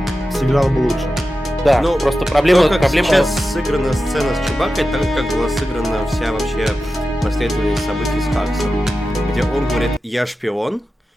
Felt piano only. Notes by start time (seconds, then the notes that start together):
Already playing: D#4 G#4 D#5 E5
0.06 D#4
0.34 G#4
0.62 D#4
0.90 E5
1.17 D#4
1.45 D#5
1.73 D#4
2.00 G#4
2.27 D#4
2.55 E5
2.82 D#4
3.10 D#5
3.38 D#4
3.66 G#4
3.93 D#4
4.20 E5
4.47 D#4
4.75 D#5
5.01 D#4
5.29 G#4
5.57 D#4
5.84 E5
6.12 D#4
6.39 G#4
6.67 D#4
6.94 D#4
7.21 D#4
7.49 G#4
7.77 D#4
8.04 D#5
8.31 D#4
8.59 G#4
8.87 D#4
9.15 G#4
9.42 D#4
9.70 D#5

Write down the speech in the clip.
сыграла бы лучше. Да, Ну, просто проблема... То, как проблема... сейчас сыграна сцена с Чубакой, так же, как была сыграна вся вообще последовательность событий с Хаксом. Где он говорит, я шпион,